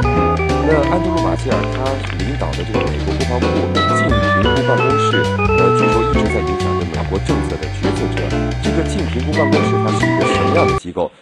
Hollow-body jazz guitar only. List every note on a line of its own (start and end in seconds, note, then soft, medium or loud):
0.16 0.34 E3 soft
0.16 0.35 C4 soft
0.16 0.35 D4 medium
0.16 0.35 G#4 medium
0.49 1.00 E3 medium
0.49 1.00 C4 soft
0.49 1.00 D4 soft
0.49 1.00 G#4 medium
1.51 2.02 A3 medium
1.51 2.02 D4 medium
1.51 2.02 G4 medium
1.51 2.02 C5 medium
2.74 2.86 D3 medium
2.74 2.86 C4 medium
2.74 2.86 F#4 medium
2.74 2.86 B4 medium
3.42 3.86 D3 medium
3.42 3.86 C4 medium
3.42 3.87 F#4 medium
3.42 3.87 B4 medium
3.89 4.08 D3 soft
3.89 4.08 C4 soft
3.89 4.08 F#4 medium
3.89 4.08 B4 medium
4.44 4.56 G3 medium
4.44 4.56 B3 medium
4.44 4.56 F#4 medium
4.44 4.56 A4 medium
4.77 4.89 G3 medium
4.77 4.90 B3 medium
4.77 4.90 F#4 medium
4.77 4.90 A4 medium
5.80 5.91 A3 medium
5.80 5.92 C4 medium
5.80 5.92 D#4 medium
6.15 6.26 A3 medium
6.15 6.26 C4 medium
6.15 6.26 D#4 medium
7.29 7.47 E3 medium
7.29 7.48 G3 soft
7.29 7.48 D4 medium
7.29 7.48 F#4 medium
7.84 8.28 E3 soft
7.84 8.28 G3 medium
7.84 8.28 D4 medium
7.84 8.28 F#4 medium
8.31 8.50 A3 medium
8.31 8.50 D4 medium
8.31 8.50 F4 medium
8.65 8.98 A3 soft
8.65 8.99 D4 medium
8.65 8.99 F4 medium
9.54 9.65 A3 medium
9.54 9.65 C4 medium
9.54 9.65 G4 medium
9.54 9.65 B4 medium
10.21 10.65 A3 medium
10.21 10.65 C4 medium
10.21 10.65 G4 medium
10.21 10.66 B4 medium